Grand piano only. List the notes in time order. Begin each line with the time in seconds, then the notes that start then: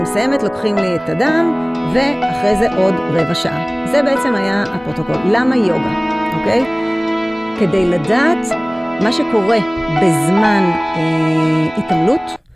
Already playing: B1 B2 B3 D#4 F#4 G#4 D#5 F#5
0.30 C#5
0.77 E5
1.26 E3 G#3 B3
2.22 F#5
2.71 E3 G#3 B3
3.19 E5
4.15 B4
5.13 A2 E3 B3
8.51 E3 G#3 B3 E5
9.96 F#5
10.37 A5
10.44 G#5
11.89 F#5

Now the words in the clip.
מסיימת, לוקחים לי את הדם, ואחרי זה עוד רבע שעה. זה בעצם היה הפרוטוקול. למה יוגה, אוקיי? כדי לדעת מה שקורה בזמן אה, התעמלות,